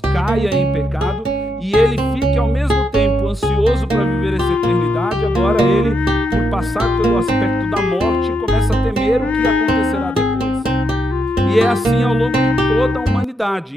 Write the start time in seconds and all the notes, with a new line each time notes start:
0.04 C#2 G4
0.28 A#3
0.52 C#2 C#4
1.01 G#4
1.25 G#1 C#4
1.74 C#2 G#4
1.98 C4
2.22 C#2 C#4
2.70 G#4
2.94 G#1 C#4
3.43 C#2 G#4
3.66 C4
3.90 C#2 A#3 D#4
4.38 F4 G4
4.63 A#1 A#3
5.11 C#2 G4
5.35 A#3 F4
5.59 C#2 A#3
5.84 D#4
6.07 G4
6.32 A#1 A#3
6.57 D#4
6.80 A#1 F4 G4
7.04 A#3
7.28 G#1 C4 D#4
7.76 G4 G#4
8.00 D#2 C4 F4
8.48 G#1 D#4 G#4
8.72 C4
8.96 G#1 C4
9.21 D#4
9.45 G#4
9.68 D#2 C4
9.93 C#4
10.16 G#1 C4 G#4
10.41 C4
10.64 C2 C4 D#4
10.89 G4
11.12 F4
11.37 G2 C4
11.61 G4
11.85 C2 A#3 D#4
12.33 C2 C4
12.58 G4
13.06 G2 C4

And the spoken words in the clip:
caia em pecado, e ele fique ao mesmo tempo ansioso para viver essa eternidade, agora ele, por passar pelo aspecto da morte, começa a temer o que acontecerá depois. E é assim ao longo de toda a humanidade.